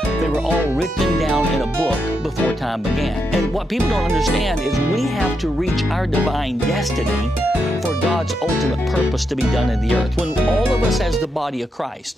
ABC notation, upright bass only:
X:1
M:4/4
L:1/8
Q:"Swing" 1/4=128
K:A
V:1 name="Upright bass" clef=bass
A,,,4 E,,,4 | A,,,4 E,,,4 | E,,,4 B,,,2 A,,,2 | G,,,4 C,,4 |
F,,4 C,,4 | B,,,4 F,,,4 |]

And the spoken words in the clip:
they were all written down in a book before time began. And what people don't understand is we have to reach our divine destiny for God's ultimate purpose to be done in the earth. When all of us as the body of Christ.